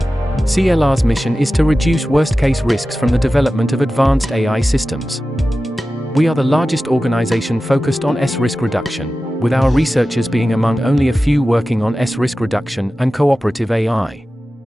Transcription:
Already playing: synth keys D#3 A#3 F4 G4 C5 D5 F5 G5 A5 C6, analog synth pad D#3 A#3 D4 G5, downlifter
0.00 fingered electric bass F1, synth keys A#4 D#5, closed hi-hat
0.21 synth keys A4 D5
0.34 synth keys C3 G#3
0.38 fingered electric bass G#1, analog synth pad G#3 C4, synth keys G4 A#4, kick, closed hi-hat
0.44 synth keys C5
0.98 kick
1.16 cross-stick, closed hi-hat
1.54 muted fingered electric bass stroke, kick
1.75 fingered electric bass G#1
1.93 synth keys G4 C5, closed hi-hat
2.13 synth keys G#4 D5, muted fingered electric bass stroke
2.31 fingered electric bass G1, kick, closed hi-hat
2.44 closed hi-hat
2.52 synth keys A#4 D#5, closed hi-hat
2.69 synth keys C5 F5, cross-stick, closed hi-hat
2.90 synth keys D5 G5
3.03 synth keys A#2 A#3
3.08 fingered electric bass A#1, analog synth pad D3 A#3 F4 A4, synth keys D4 A4, kick, closed hi-hat
3.13 synth keys C5
3.46 closed hi-hat
4.05 kick
4.23 cross-stick, closed hi-hat
4.61 kick
5.01 closed hi-hat
5.37 synth keys A#2 A#3 D4 A4, kick, closed hi-hat
5.42 synth keys D5
5.52 closed hi-hat
5.65 closed hi-hat
5.78 cross-stick, closed hi-hat
6.17 closed hi-hat
6.50 analog synth pad D#3 F3, synth keys F3 C4
6.55 synth keys D#4 G4
6.60 synth keys A4
7.32 cross-stick
7.90 nylon-string guitar G4
8.08 nylon-string guitar A3 F4
8.29 nylon-string guitar C4 A4
8.67 nylon-string guitar D#4 C5
8.86 cross-stick
9.22 synth keys F3 C4 D#4 G4
9.27 synth keys A4
9.53 synth keys A#2
9.58 analog synth pad C3 F3 A#3 D4 A4, synth keys A#3, kick, crash
9.63 synth keys C4
9.68 synth keys D4
9.73 synth keys A4
10.77 mid tom
10.98 floor tom
11.15 kick

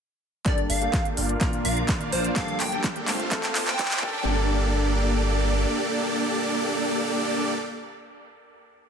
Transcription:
0.45 grand piano G2 A#3 D4 G4 A4, supersaw synth A#3 D4 G4 A4 D5, digital synth lead D5, kick, clap, closed hi-hat, riser
0.58 closed hi-hat
0.70 sub bass G1, digital synth lead F5, open hi-hat
0.82 supersaw synth A#3 D4 G4 A4 G5, closed hi-hat
0.94 kick, clap, closed hi-hat
1.05 closed hi-hat
1.17 sub bass G1, supersaw synth A#3 D4 F4 D5 F5, open hi-hat
1.29 closed hi-hat
1.40 grand piano A#2 A#3 D4 F4 A#4, kick, clap, closed hi-hat
1.53 closed hi-hat
1.65 sub bass A#1, supersaw synth A#3 D4 F4 D5 A#5, digital synth lead F5, open hi-hat
1.77 closed hi-hat
1.89 kick, clap, closed hi-hat
2.01 supersaw synth A#3 D4 F4 D5 F5, closed hi-hat
2.12 sub bass A#1, digital synth lead C5, open hi-hat
2.24 closed hi-hat
2.35 grand piano G2 A#3 D4 G4 A4, supersaw synth A#3 G4, digital synth lead F5, kick, clap, closed hi-hat
2.48 closed hi-hat
2.60 sub bass G1, digital synth lead G5, clap, open hi-hat
2.72 supersaw synth A#3 D4 G4 A4 G5, closed hi-hat
2.84 kick, clap, closed hi-hat
2.96 closed hi-hat
3.08 sub bass G1, supersaw synth A3 C4 F4 C5 F5, clap, open hi-hat
3.20 closed hi-hat
3.30 grand piano A3 C4 F4 A4, kick, clap, closed hi-hat
3.44 clap, closed hi-hat
3.55 sub bass F1, supersaw synth A3 C4 F4 C5 A5, clap, open hi-hat
3.67 digital synth lead G5, clap, closed hi-hat
3.79 kick, clap, closed hi-hat
3.85 clap
3.91 supersaw synth A3 C4 F4 C5 F5, clap, closed hi-hat
3.97 clap
4.01 sub bass G1, grand piano A#3 D4 G4 A4, supersaw synth A#3 D4 G4 A4 D5, kick

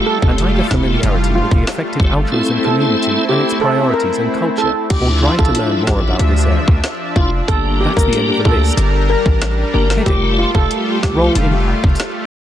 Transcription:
Already playing: analog synth pad G3 A3 F4, tonewheel organ A3 F4 G4
0.06 steel pan A4
0.22 808-style bass F1, tonewheel organ A3 F4 G4, kick
0.38 closed hi-hat
0.70 808-style bass E1, tonewheel organ A3 F4 G4, steel pan E4, kick, cross-stick, snare
1.03 808-style bass F1, closed hi-hat
1.35 steel pan F4
1.51 808-style bass F1, kick
1.67 cross-stick, snare, closed hi-hat
2.00 808-style bass G1, tonewheel organ A3 F4 G4, kick
2.32 tonewheel organ C4 E4 A4, analog synth pad C4 E4
2.65 steel pan A4
2.80 tonewheel organ C4 E4 A4
3.29 tonewheel organ C4 E4 A4, steel pan G4
3.61 steel pan A4
3.94 steel pan A#4
4.58 tonewheel organ C4 E4 A4, steel pan A4
4.90 808-style bass D2, analog synth pad F3 D4 E5, tonewheel organ D4 E4 F4, steel pan G4, kick, closed hi-hat, crash
5.23 steel pan F4
5.38 808-style bass A#1, tonewheel organ D4 E4 F4, steel pan A4, kick
5.55 closed hi-hat
5.87 808-style bass A1, tonewheel organ D4 E4 F4, steel pan G4, kick, cross-stick, snare
6.19 808-style bass D2, closed hi-hat
6.68 808-style bass D2, kick
6.84 cross-stick, snare, closed hi-hat
7.16 808-style bass F1, tonewheel organ D4 E4 F4, steel pan F4, kick
7.48 808-style bass G1, analog synth pad G3 A#4, tonewheel organ A#3 D4 G4, steel pan A4, kick, closed hi-hat
7.80 steel pan G4
7.96 808-style bass G1, tonewheel organ A#3 D4 G4, steel pan A#4, kick
8.13 closed hi-hat
8.45 808-style bass D2, tonewheel organ A#3 D4 G4, steel pan A4, kick
8.77 808-style bass G1, closed hi-hat
9.09 steel pan A#4
9.26 808-style bass A1, kick
9.42 cross-stick, snare, closed hi-hat
9.74 808-style bass G1, tonewheel organ A#3 D4 G4, steel pan A#4
9.90 snare
10.06 808-style bass F1, tonewheel organ A3 F4 G4, analog synth pad A3 F4, steel pan G4, kick, closed hi-hat
10.39 steel pan F4
10.54 808-style bass F1, tonewheel organ A3 F4 G4, steel pan A4, kick
10.71 closed hi-hat
11.03 808-style bass C2, tonewheel organ A3 F4 G4, steel pan G4, kick, cross-stick, snare
11.35 808-style bass F1, closed hi-hat
11.84 808-style bass F1, kick
12.00 cross-stick, snare, closed hi-hat

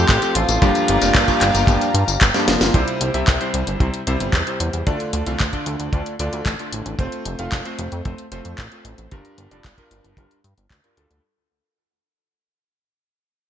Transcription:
Already playing: electric grand piano F3 A3 C4 A4, analog synth pad A4 C5 F5 C6
0.09 analog synth bass A1, alto saxophone G4, kick, clap, closed hi-hat, tambourine
0.22 electric grand piano F3 A3 C4 A4, closed hi-hat, tambourine
0.35 analog synth bass A1, alto saxophone F4, closed hi-hat
0.49 analog synth bass A1, closed hi-hat, tambourine
0.62 analog synth bass G1, electric grand piano G2 F3 A#3 D4 G4, analog synth pad G4 D5 F5 A#5, kick, closed hi-hat, tambourine
0.75 closed hi-hat, tambourine
0.88 analog synth bass G1, closed hi-hat
1.02 analog synth bass F1, electric grand piano G2 F3 A#3 D4 A#4, closed hi-hat, tambourine
1.15 analog synth bass G1, kick, clap, closed hi-hat, tambourine
1.28 electric grand piano G2 F3 A#3 D4 G4, kick, closed hi-hat, tambourine
1.41 analog synth bass G1, clap, closed hi-hat
1.55 analog synth bass G1, closed hi-hat, tambourine
1.67 analog synth bass G1, electric grand piano G2 F3 A#3 D4 G4, kick, closed hi-hat, tambourine
1.81 closed hi-hat, tambourine
1.94 analog synth bass G2, closed hi-hat
2.08 analog synth bass G1, closed hi-hat, tambourine
2.21 analog synth bass G1, kick, clap, closed hi-hat, tambourine
2.34 electric grand piano G2 F3 A#3 D4 G4, snare, closed hi-hat, tambourine
2.47 analog synth bass F1, electric grand piano F3 A#3 D4 F4, snare, closed hi-hat
2.61 analog synth bass G1, snare, closed hi-hat, tambourine
2.74 analog synth bass C2, electric grand piano C3 G3 C4 E4 C5, kick, closed hi-hat
2.88 closed hi-hat
3.01 analog synth bass C2, closed hi-hat
3.14 analog synth bass C2, electric grand piano C3 G3 C4 E4 E5, closed hi-hat
3.27 analog synth bass C2, kick, clap, closed hi-hat
3.41 electric grand piano C3 G3 C4 E4 C5, closed hi-hat
3.54 analog synth bass C2, closed hi-hat
3.67 analog synth bass G1, closed hi-hat
3.80 analog synth bass C2, electric grand piano C3 G3 C4 E4 C5, kick, closed hi-hat
3.94 closed hi-hat
4.07 analog synth bass C2, electric grand piano C3 G3 C4 E4 C5, closed hi-hat
4.20 analog synth bass G1, closed hi-hat
4.33 analog synth bass E2, kick, clap, closed hi-hat
4.47 electric grand piano C3 G3 C4 E4 C5, closed hi-hat
4.60 analog synth bass E2, closed hi-hat
4.73 analog synth bass E2, closed hi-hat
4.87 analog synth bass D2, electric grand piano D3 A3 D4 F4 D5, kick, closed hi-hat
5.00 closed hi-hat
5.13 analog synth bass D2, closed hi-hat
5.26 analog synth bass C2, electric grand piano D3 A3 D4 F4 F5, closed hi-hat
5.40 analog synth bass D2, kick, clap, closed hi-hat
5.53 electric grand piano D3 A3 D4 F4 D5, kick, closed hi-hat
5.66 analog synth bass D2, closed hi-hat
5.80 analog synth bass D2, closed hi-hat
5.93 analog synth bass D2, electric grand piano D3 A3 D4 F4 D5, kick, closed hi-hat
6.06 closed hi-hat
6.19 analog synth bass D2, electric grand piano D3 A3 D4 F4 D5, closed hi-hat
6.33 analog synth bass D2, closed hi-hat
6.46 analog synth bass A1, kick, clap, closed hi-hat
6.59 electric grand piano D3 A3 D4 F4 D5, closed hi-hat
6.73 analog synth bass A1, closed hi-hat
6.86 analog synth bass A1, closed hi-hat
6.99 analog synth bass F1, electric grand piano A3 C4 F4 C5, kick, closed hi-hat
7.12 closed hi-hat
7.25 analog synth bass F1, closed hi-hat
7.39 analog synth bass F1, electric grand piano A3 C4 F4 F5, closed hi-hat
7.52 analog synth bass F1, kick, clap, closed hi-hat
7.65 electric grand piano A3 C4 F4 C5, closed hi-hat
7.79 analog synth bass F1, closed hi-hat
7.92 analog synth bass F2, closed hi-hat
8.05 analog synth bass F1, electric grand piano A3 C4 F4 C5, kick, closed hi-hat
8.18 closed hi-hat
8.32 analog synth bass F1, electric grand piano A3 C4 F4 C5, closed hi-hat
8.45 analog synth bass F2, closed hi-hat
8.58 analog synth bass A1, kick, clap, closed hi-hat
8.72 electric grand piano A3 C4 F4 C5, closed hi-hat
8.85 analog synth bass A1, closed hi-hat
8.98 analog synth bass A1, closed hi-hat
9.11 analog synth bass G1, electric grand piano G2 G3 D4 F4 A#4, kick, closed hi-hat
9.25 closed hi-hat
9.38 analog synth bass G1, closed hi-hat
9.51 analog synth bass F1, electric grand piano G2 G3 D4 F4 D5, closed hi-hat
9.65 analog synth bass G1, kick, clap, closed hi-hat
9.78 electric grand piano G2 G3 D4 F4 A#4, kick, closed hi-hat
9.91 analog synth bass G1, closed hi-hat
10.04 analog synth bass G1, closed hi-hat
10.17 analog synth bass G1, electric grand piano G2 G3 D4 F4 A#4, kick, closed hi-hat
10.31 closed hi-hat
10.44 analog synth bass G2, closed hi-hat
10.58 analog synth bass G1, closed hi-hat
10.70 analog synth bass D2, kick, clap, closed hi-hat
10.84 electric grand piano G2 G3 D4 F4 A#4, closed hi-hat
10.97 analog synth bass D2, electric grand piano G2 G3 D4 F4 A4, closed hi-hat
11.11 analog synth bass D2, closed hi-hat

